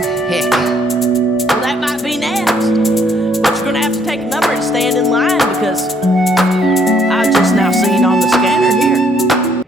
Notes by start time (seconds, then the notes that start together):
Already playing: F#4 E5
0.03 B3 D5, cabasa
0.17 cabasa
0.41 cabasa
0.52 clap, cabasa
0.66 cabasa
0.90 cabasa
1.02 cabasa
1.15 cabasa
1.40 cabasa
1.49 clap, cabasa
1.63 cabasa
1.88 cabasa
1.98 A3 E4 B4 C#5, cabasa
2.12 cabasa
2.36 cabasa
2.47 clap, cabasa
2.60 cabasa
2.85 cabasa
2.97 cabasa
3.09 cabasa
3.34 cabasa
3.45 clap, cabasa
3.59 cabasa
3.82 cabasa
3.93 D4 A4 E5 F#5, cabasa
4.07 cabasa
4.32 cabasa
4.43 clap, cabasa
4.56 cabasa
4.81 cabasa
4.91 cabasa
5.04 cabasa
5.29 cabasa
5.40 clap, cabasa
5.54 cabasa
5.78 cabasa
5.89 F#4 C#5 A5, cabasa
6.02 F#3, cabasa
6.14 F#5
6.26 cabasa
6.38 F#3, clap, cabasa
6.51 cabasa
6.62 C#4 E5
6.76 cabasa
6.87 A3, cabasa
6.99 cabasa
7.24 C#4, cabasa
7.35 F#3, clap, cabasa
7.48 B3, cabasa
7.60 F#5
7.73 A3, cabasa
7.84 B3 F#4 A5, cabasa
7.97 B3, cabasa
8.08 A5
8.21 cabasa
8.32 B3, clap, cabasa
8.46 cabasa
8.58 F#4
8.71 cabasa
8.81 C#4, cabasa
8.95 cabasa
9.19 F#4, cabasa
9.30 B3, clap, cabasa
9.44 E4, cabasa